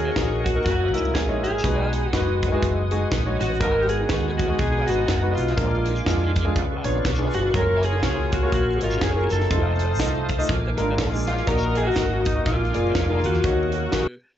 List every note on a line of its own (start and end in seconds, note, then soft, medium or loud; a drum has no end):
0.00 0.41 D#3 medium
0.00 0.62 C#4 medium
0.00 0.45 F#4 medium
0.00 0.44 G#4 medium
0.00 0.46 G#4 loud
0.00 1.62 A#4 medium
0.00 0.65 D#5 medium
0.00 0.65 F#5 medium
0.00 0.65 C#6 medium
0.16 0.58 A#1 medium
0.16 0.48 A#3 medium
0.16 0.48 D#4 medium
0.16 0.48 F#4 soft
0.16 0.48 C#5 medium
0.16 kick medium
0.16 snare loud
0.16 closed hi-hat medium
0.44 0.63 F#4 medium
0.44 0.65 F#4 medium
0.44 kick medium
0.44 closed hi-hat medium
0.55 0.65 A#3 medium
0.55 0.65 D#4 medium
0.55 0.65 F#4 medium
0.55 0.65 A#4 medium
0.65 0.95 F#1 loud
0.65 1.60 A#3 medium
0.65 1.60 C#4 medium
0.65 0.95 F#4 medium
0.65 0.93 F#4 medium
0.65 1.63 E5 medium
0.65 3.58 G#5 medium
0.65 3.58 D#6 medium
0.65 kick medium
0.65 snare soft
0.65 closed hi-hat medium
0.94 1.15 C#2 medium
0.94 1.18 G#3 medium
0.94 1.18 D#4 medium
0.94 1.15 E4 medium
0.94 1.18 E4 medium
0.94 1.13 E4 medium
0.94 1.18 A#4 medium
0.94 closed hi-hat medium
1.14 1.44 A#1 medium
1.14 1.42 G#4 medium
1.14 1.43 G#4 medium
1.14 kick medium
1.14 snare loud
1.14 closed hi-hat medium
1.29 1.56 G#3 medium
1.29 1.56 D#4 medium
1.29 1.56 E4 medium
1.29 1.56 C#5 medium
1.44 1.61 G#1 medium
1.44 2.39 D#4 medium
1.44 2.11 G#4 medium
1.44 2.39 G#4 medium
1.44 closed hi-hat medium
1.63 2.06 B1 medium
1.63 2.38 B2 medium
1.63 2.02 G#3 medium
1.63 2.02 D#4 medium
1.63 2.02 F#4 medium
1.63 2.02 B4 medium
1.63 5.54 B4 medium
1.63 5.54 F#5 medium
1.63 kick loud
1.63 closed hi-hat medium
1.93 closed hi-hat medium
2.11 2.55 F#1 medium
2.11 2.44 G#3 medium
2.11 2.44 D#4 medium
2.11 2.38 F#4 medium
2.11 2.44 F#4 medium
2.11 2.44 B4 medium
2.11 kick medium
2.11 snare loud
2.11 closed hi-hat medium
2.43 kick medium
2.43 closed hi-hat medium
2.52 2.80 G#3 medium
2.52 2.80 D#4 medium
2.52 2.80 F#4 medium
2.52 2.80 G#4 loud
2.63 3.04 F#1 medium
2.63 kick medium
2.63 closed hi-hat medium
2.91 3.15 G#3 medium
2.91 3.15 D#4 medium
2.91 3.15 F#4 medium
2.91 3.15 G#4 medium
2.91 closed hi-hat medium
3.12 3.36 A#1 medium
3.12 kick medium
3.12 snare loud
3.12 closed hi-hat medium
3.26 3.53 G#3 medium
3.26 3.53 D#4 medium
3.26 3.53 F#4 medium
3.26 3.53 C#5 medium
3.41 3.58 A1 medium
3.41 3.61 F#4 medium
3.41 3.59 F#4 medium
3.41 closed hi-hat medium
3.60 4.03 G#1 loud
3.60 4.35 G#2 medium
3.60 3.99 G#3 medium
3.60 3.99 D#4 medium
3.60 3.89 D#4 medium
3.60 3.99 F#4 medium
3.60 4.38 F#4 medium
3.60 3.82 A#4 medium
3.60 3.88 A#4 medium
3.60 3.99 B4 medium
3.60 5.55 G#5 medium
3.60 5.57 D#6 medium
3.60 kick loud
3.60 closed hi-hat medium
3.82 3.89 G4 medium
3.89 4.59 B3 medium
3.89 4.59 D#4 medium
3.89 4.37 G#4 loud
3.89 4.39 G#4 loud
3.89 closed hi-hat medium
4.09 4.52 D#2 medium
4.09 4.41 G#3 medium
4.09 4.41 D#4 medium
4.09 4.41 F#4 medium
4.09 4.41 B4 medium
4.09 kick medium
4.09 snare loud
4.09 closed hi-hat medium
4.38 4.57 F#4 medium
4.38 4.58 F#4 medium
4.38 kick medium
4.38 closed hi-hat medium
4.49 4.77 G#3 medium
4.49 4.77 D#4 medium
4.49 4.77 F#4 medium
4.49 4.77 G#4 medium
4.59 4.84 B1 medium
4.59 5.54 B3 medium
4.59 5.54 D#4 medium
4.59 4.89 G#4 medium
4.59 kick medium
4.59 snare soft
4.59 closed hi-hat medium
4.87 5.06 G#1 medium
4.87 5.11 G#3 medium
4.87 5.11 D#4 medium
4.87 5.05 F#4 medium
4.87 5.11 F#4 medium
4.87 5.08 F#4 medium
4.87 5.11 B4 medium
4.87 closed hi-hat medium
5.06 5.33 F#1 medium
5.06 5.35 F#4 medium
5.06 5.36 F#4 medium
5.06 kick medium
5.06 snare loud
5.06 closed hi-hat medium
5.22 5.49 G#3 medium
5.22 5.49 D#4 medium
5.22 5.49 F#4 medium
5.22 5.49 B4 medium
5.35 5.55 B1 medium
5.35 6.32 G#3 medium
5.35 6.32 D4 medium
5.35 6.31 F4 medium
5.35 6.36 F4 medium
5.35 closed hi-hat medium
5.47 snare soft
5.56 5.99 A#1 loud
5.56 6.32 A#2 medium
5.56 5.96 G#3 medium
5.56 5.96 D4 medium
5.56 5.96 F4 medium
5.56 6.55 A#4 medium
5.56 5.96 A#4 medium
5.56 6.54 F5 medium
5.56 6.54 G#5 medium
5.56 6.55 D6 medium
5.56 kick loud
5.56 closed hi-hat medium
5.86 closed hi-hat medium
6.06 6.56 F2 medium
6.06 6.38 G#3 medium
6.06 6.38 D4 medium
6.06 6.38 F4 medium
6.06 6.38 G#4 medium
6.06 kick medium
6.06 snare loud
6.06 closed hi-hat medium
6.36 kick medium
6.36 closed hi-hat medium
6.45 6.55 G#3 medium
6.45 6.55 D4 medium
6.45 6.55 F4 medium
6.45 6.55 G#4 medium
6.54 6.81 C#2 medium
6.54 7.29 C#3 medium
6.54 7.53 B4 medium
6.54 7.53 D5 soft
6.54 10.45 F5 medium
6.54 9.48 C#6 medium
6.54 kick medium
6.54 closed hi-hat medium
6.84 7.02 A#1 medium
6.84 7.08 B3 medium
6.84 7.08 D4 medium
6.84 7.08 F4 medium
6.84 7.08 C#5 medium
6.84 closed hi-hat medium
7.05 7.30 B1 medium
7.05 kick medium
7.05 snare loud
7.05 closed hi-hat medium
7.19 7.46 B3 medium
7.19 7.46 D4 medium
7.19 7.46 F4 medium
7.19 7.46 G#4 medium
7.34 7.52 G1 medium
7.34 7.55 F#4 medium
7.34 7.53 F#4 medium
7.34 closed hi-hat medium
7.54 8.05 F#1 medium
7.54 7.93 F#3 medium
7.54 7.61 G#3 medium
7.54 7.83 C#4 medium
7.54 7.93 F4 medium
7.54 7.83 F4 medium
7.54 7.84 A#4 medium
7.54 9.49 A#4 medium
7.54 7.85 A#4 medium
7.54 7.93 C#5 medium
7.54 9.49 C#5 medium
7.54 kick loud
7.54 closed hi-hat medium
7.60 7.96 A#3 medium
7.83 8.53 C#4 medium
7.83 8.78 F4 medium
7.83 8.33 G#4 loud
7.83 8.34 G#4 medium
7.83 closed hi-hat medium
8.03 8.45 C#2 medium
8.03 8.34 A#3 medium
8.03 8.34 F4 medium
8.03 8.34 F#4 medium
8.03 8.34 C#5 medium
8.03 kick medium
8.03 snare loud
8.03 closed hi-hat medium
8.32 8.52 F#4 medium
8.32 8.53 F#4 medium
8.32 kick medium
8.32 closed hi-hat medium
8.42 8.70 A#3 medium
8.42 8.70 F4 medium
8.42 8.70 F#4 medium
8.42 8.70 C#5 medium
8.52 8.77 A#1 medium
8.52 9.47 A#3 medium
8.52 9.48 C#4 medium
8.52 8.80 F#4 medium
8.52 8.81 F#4 medium
8.52 kick medium
8.52 closed hi-hat medium
8.81 8.99 G#1 medium
8.81 9.05 A#3 medium
8.81 9.05 F4 medium
8.81 9.02 F4 medium
8.81 9.04 F4 medium
8.81 9.05 F#4 medium
8.81 9.05 D#5 medium
8.81 closed hi-hat medium
9.01 9.26 F#1 medium
9.01 9.31 G#4 medium
9.01 9.29 G#4 medium
9.01 kick medium
9.01 snare loud
9.01 closed hi-hat medium
9.16 9.43 A#3 medium
9.16 9.43 F4 medium
9.16 9.43 F#4 medium
9.16 9.43 A#4 medium
9.30 9.48 F#1 medium
9.30 10.25 C4 medium
9.30 10.26 D#4 medium
9.30 10.26 A4 medium
9.30 closed hi-hat medium
9.40 snare soft
9.50 10.00 F1 medium
9.50 9.90 A3 medium
9.50 9.90 D#4 medium
9.50 9.89 F4 medium
9.50 9.89 C5 medium
9.50 10.48 C5 medium
9.50 10.48 A5 medium
9.50 10.48 D#6 medium
9.50 kick loud
9.50 closed hi-hat medium
9.79 closed hi-hat medium
10.00 10.42 C2 medium
10.00 10.31 A3 medium
10.00 10.31 D#4 medium
10.00 10.31 F4 medium
10.00 10.31 D#5 medium
10.00 kick medium
10.00 snare loud
10.00 closed hi-hat medium
10.29 kick medium
10.29 closed hi-hat medium
10.39 10.49 A3 medium
10.39 10.49 D#4 medium
10.39 10.49 F4 medium
10.39 10.49 D#5 medium
10.48 10.74 A#1 medium
10.48 11.23 A#2 medium
10.48 13.42 A#4 medium
10.48 11.47 F5 medium
10.48 11.47 G#5 medium
10.48 11.47 D6 medium
10.48 kick loud
10.48 snare soft
10.48 closed hi-hat medium
10.77 10.95 G#1 medium
10.77 11.01 G#3 medium
10.77 11.01 D4 medium
10.77 11.01 F4 medium
10.77 11.01 A#4 medium
10.77 closed hi-hat medium
10.98 11.40 A#1 medium
10.98 kick medium
10.98 snare loud
10.98 closed hi-hat medium
11.12 11.39 G#3 medium
11.12 11.40 D4 medium
11.12 11.39 F4 medium
11.12 11.39 G#4 medium
11.27 11.48 F4 medium
11.27 11.47 F4 medium
11.27 closed hi-hat medium
11.37 snare soft
11.47 11.89 A#1 loud
11.47 12.22 A#2 medium
11.47 11.86 A#3 medium
11.47 11.85 D#4 medium
11.47 11.86 D#4 medium
11.47 11.86 F#4 medium
11.47 11.77 A#4 medium
11.47 11.78 A#4 loud
11.47 11.54 D5 medium
11.47 12.46 D#5 medium
11.47 12.46 F#5 medium
11.47 12.46 D#6 medium
11.47 kick loud
11.47 closed hi-hat medium
11.53 11.89 D#5 medium
11.75 11.87 G#4 medium
11.75 11.87 G#4 loud
11.75 closed hi-hat medium
11.87 12.42 A#3 medium
11.87 12.25 D#4 medium
11.87 12.27 F#4 medium
11.87 12.23 F#4 medium
11.96 12.38 G#1 medium
11.96 12.28 A#3 medium
11.96 12.28 D#4 medium
11.96 12.28 F#4 medium
11.96 12.28 D#5 medium
11.96 kick medium
11.96 snare medium
11.96 closed hi-hat medium
12.25 12.45 D#4 medium
12.25 12.46 D#4 medium
12.25 kick medium
12.25 closed hi-hat medium
12.35 12.46 A#3 medium
12.35 12.46 D#4 medium
12.35 12.46 F#4 medium
12.35 12.46 D#5 medium
12.46 12.71 A#1 medium
12.46 13.20 A#2 medium
12.46 13.40 G#3 medium
12.46 13.40 D4 medium
12.46 13.44 F4 medium
12.46 13.06 F4 medium
12.46 13.44 F5 medium
12.46 13.44 G#5 medium
12.46 13.44 D6 medium
12.46 kick medium
12.46 snare soft
12.46 closed hi-hat medium
12.74 12.92 F#1 medium
12.74 12.98 A#3 medium
12.74 12.98 F4 medium
12.74 12.98 G#4 medium
12.74 12.98 D5 medium
12.74 closed hi-hat medium
12.95 13.26 F1 medium
12.95 kick medium
12.95 snare loud
12.95 closed hi-hat medium
13.06 13.36 A#3 medium
13.06 13.25 D#4 medium
13.06 13.36 F4 medium
13.06 13.36 G#4 medium
13.06 13.36 A#4 medium
13.24 13.41 E2 medium
13.24 14.08 F#4 medium
13.24 closed hi-hat medium
13.34 snare soft
13.44 14.08 D#3 medium
13.44 14.08 A#3 medium
13.44 13.83 A#3 medium
13.44 14.08 C#4 medium
13.44 13.83 D#4 medium
13.44 14.08 F#4 medium
13.44 13.83 F#4 medium
13.44 14.08 A#4 medium
13.44 13.83 C#5 medium
13.44 14.08 D#5 medium
13.44 14.08 F#5 medium
13.44 14.08 C#6 medium
13.44 kick loud
13.44 closed hi-hat medium
13.72 closed hi-hat medium
13.92 14.08 A#1 medium
13.92 14.08 A#3 medium
13.92 14.08 D#4 medium
13.92 14.08 F#4 medium
13.92 14.08 G#4 medium
13.92 kick medium
13.92 snare medium
13.92 closed hi-hat medium